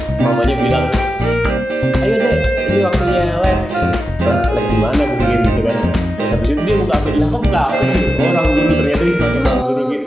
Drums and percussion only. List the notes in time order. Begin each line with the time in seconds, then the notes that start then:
0.20 open hi-hat
0.33 closed hi-hat
0.44 kick, closed hi-hat
0.69 open hi-hat
0.83 closed hi-hat
0.93 kick, snare, clap, closed hi-hat
1.19 open hi-hat
1.33 closed hi-hat
1.45 kick, closed hi-hat
1.70 open hi-hat
1.83 closed hi-hat
1.94 kick, snare, clap, closed hi-hat
2.19 open hi-hat
2.33 closed hi-hat
2.44 kick, closed hi-hat
2.69 open hi-hat
2.82 closed hi-hat
2.93 kick, snare, clap, closed hi-hat
3.19 open hi-hat
3.32 closed hi-hat
3.44 kick, closed hi-hat
3.69 open hi-hat
3.82 closed hi-hat
3.94 kick, snare, clap, closed hi-hat
4.19 open hi-hat
4.32 closed hi-hat
4.44 kick, closed hi-hat
4.69 open hi-hat
4.83 closed hi-hat
4.94 kick, snare, clap, closed hi-hat
5.20 open hi-hat
5.33 closed hi-hat
5.45 kick, closed hi-hat
5.70 open hi-hat
5.83 closed hi-hat
5.95 kick, snare, clap, closed hi-hat
6.20 open hi-hat
6.33 closed hi-hat
6.44 kick, closed hi-hat
6.69 open hi-hat
6.82 closed hi-hat
6.93 kick, snare, clap, closed hi-hat
7.19 open hi-hat
7.33 closed hi-hat
7.45 kick, closed hi-hat
7.69 open hi-hat
7.83 closed hi-hat
7.95 kick, snare, clap, closed hi-hat
8.21 open hi-hat
8.34 closed hi-hat
8.45 kick, closed hi-hat
8.69 open hi-hat
8.83 closed hi-hat
8.94 kick, snare, clap, closed hi-hat
9.20 open hi-hat
9.33 closed hi-hat
9.45 kick, closed hi-hat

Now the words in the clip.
mamanya bilang, ayo dek, ini waktunya les gitu. Hah, les di mana? Aku pikir gitu kan. Terus habis itu dia buka HP, lah kok buka HP? Oh, orang guru ternyata dia pakai ruang guru gitu.